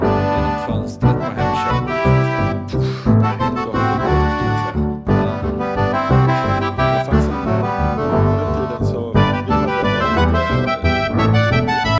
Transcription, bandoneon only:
0.03 0.66 B3 medium
0.03 0.66 D4 medium
1.03 1.11 B3 medium
1.03 1.11 D4 medium
1.20 1.29 C4 medium
1.20 1.28 E4 medium
1.37 1.54 D4 medium
1.37 1.54 F#4 medium
1.53 1.70 F#4 medium
1.53 1.71 A4 medium
1.70 1.79 F#4 medium
1.70 1.77 B4 medium
1.87 2.52 E4 medium
1.87 2.51 G4 medium
3.22 3.31 F#4 medium
3.22 3.31 A4 medium
3.30 3.35 G4 medium
3.30 3.34 B4 medium
3.40 3.48 A4 medium
3.40 3.47 C5 medium
3.56 3.64 F#4 medium
3.56 3.63 A4 medium
3.73 3.97 C4 medium
3.73 3.97 F#4 medium
3.97 4.06 C4 medium
3.97 4.05 E4 medium
4.05 4.70 D4 medium
4.05 4.69 F#4 medium
5.08 5.22 B3 medium
5.08 5.24 D4 medium
5.24 5.41 G3 medium
5.24 5.40 B3 medium
5.42 5.50 D3 medium
5.42 5.49 A3 medium
5.59 5.75 G3 medium
5.59 5.75 B3 medium
5.76 5.92 B3 medium
5.76 5.92 D4 medium
5.92 6.09 C4 medium
5.92 6.10 E4 medium
6.09 6.26 C4 medium
6.09 6.25 F#4 medium
6.27 6.59 C4 medium
6.27 6.58 E4 medium
6.61 6.68 E4 medium
6.61 6.68 G4 loud
6.78 7.01 E4 medium
6.78 7.01 G4 loud
7.12 7.20 A3 medium
7.12 7.19 D4 medium
7.29 7.45 G3 medium
7.29 7.44 B3 medium
7.45 7.61 F#3 medium
7.45 7.61 A3 medium
7.62 7.94 G3 medium
7.62 7.96 B3 medium
7.96 8.77 D3 medium
7.96 8.77 A3 medium
9.15 9.31 B4 medium
9.15 9.31 D5 medium
9.32 9.40 G4 medium
9.32 9.40 B4 medium
9.49 9.65 D4 medium
9.49 9.65 A4 medium
9.66 9.82 G4 medium
9.66 9.82 B4 medium
9.83 9.99 B4 medium
9.83 10.00 D5 medium
10.00 10.15 C5 medium
10.00 10.17 E5 medium
10.16 10.24 B4 medium
10.16 10.24 F#5 medium
10.34 10.65 C5 medium
10.34 10.65 E5 medium
10.66 10.74 E5 medium
10.66 10.74 G5 medium
10.84 11.07 E5 medium
10.84 11.07 G5 loud
11.18 11.26 C#5 medium
11.18 11.25 E5 loud
11.33 11.50 D5 medium
11.33 11.49 F#5 medium
11.52 11.59 E5 medium
11.52 11.59 G5 loud
11.68 11.83 F#5 medium
11.68 11.83 A5 loud
11.84 11.98 E5 medium
11.84 11.98 B5 loud

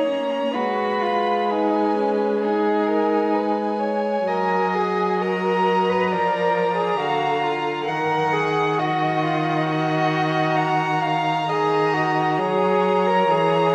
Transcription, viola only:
0.00 0.57 A#3 soft
0.55 4.27 G#3 soft
4.28 6.15 F#3 soft
6.13 7.00 F3 soft
7.00 7.89 D3 soft
7.88 11.47 D#3 soft
11.48 12.40 D#3 soft
12.38 13.30 F#3 medium
13.31 13.74 E3 medium

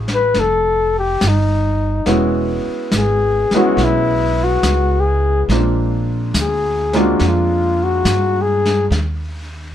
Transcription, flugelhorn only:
0.14 0.41 B4 medium
0.39 0.97 A4 medium
0.99 1.29 G4 medium
1.28 2.10 D#4 medium
2.98 3.57 G#4 medium
3.55 3.86 F#4 medium
3.84 4.45 E4 medium
4.44 5.01 F#4 medium
5.00 5.44 G#4 medium
6.41 7.00 G#4 medium
6.99 7.29 F#4 medium
7.28 7.85 F4 medium
7.83 8.43 F#4 medium
8.42 8.86 G#4 medium

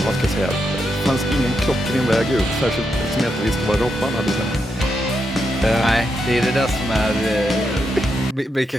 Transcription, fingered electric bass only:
0.00 0.20 F#1 medium
0.24 0.47 G1 medium
0.51 0.74 G1 loud
0.77 1.00 G1 medium
1.05 1.27 G1 medium
1.32 1.54 G1 medium
1.59 1.81 G1 medium
1.85 2.08 D2 medium
2.12 2.35 C2 medium
2.39 2.61 D1 medium
2.66 2.88 D1 loud
2.93 3.16 D1 medium
3.19 3.42 D2 medium
3.47 3.69 D1 medium
3.74 3.96 D1 medium
4.00 4.23 C2 medium
4.26 4.49 C2 medium
4.55 4.77 B1 medium
4.81 5.04 C2 loud
5.08 5.31 C2 medium
5.34 5.57 C2 medium
5.61 5.84 C2 medium
5.89 6.11 C2 medium
6.16 6.38 G1 medium
6.42 6.65 C2 medium
6.69 6.92 C2 medium
6.96 7.18 C2 loud
7.23 7.46 C2 medium
7.49 7.72 C2 medium
7.77 7.99 C2 medium
8.04 8.26 C2 loud

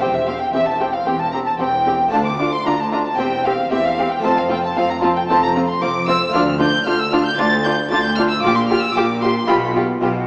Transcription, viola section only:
0.01 0.09 C4 medium
0.27 0.35 C4 medium
0.53 0.61 C4 medium
0.80 0.88 C4 medium
1.06 1.14 C4 medium
1.33 1.41 C4 medium
1.59 1.67 C4 medium
1.86 1.94 C4 medium
2.11 2.19 D4 medium
2.39 2.47 D4 medium
2.65 2.73 D4 medium
2.92 3.00 D4 medium
3.18 3.26 C4 medium
3.45 3.53 C4 medium
3.71 3.79 C4 medium
3.98 4.06 C4 medium
4.24 4.32 C4 medium
4.51 4.59 C4 medium
4.77 4.85 C4 medium
5.03 5.11 C4 medium
5.29 5.37 C4 medium
5.55 5.63 C4 medium
5.82 5.90 C4 medium
6.08 6.16 C4 medium
6.34 6.42 D4 medium
6.60 6.68 D4 medium
6.86 6.94 D4 medium
7.12 7.20 D4 medium
7.38 7.46 D4 medium
7.64 7.72 D4 medium
7.91 7.99 D4 medium
8.18 8.26 D4 medium
8.44 8.52 F4 medium
8.70 8.78 F4 medium
8.97 9.05 F4 medium
9.22 9.30 F4 medium
9.48 9.56 F4 medium
9.75 9.83 F4 medium
10.01 10.09 F4 medium

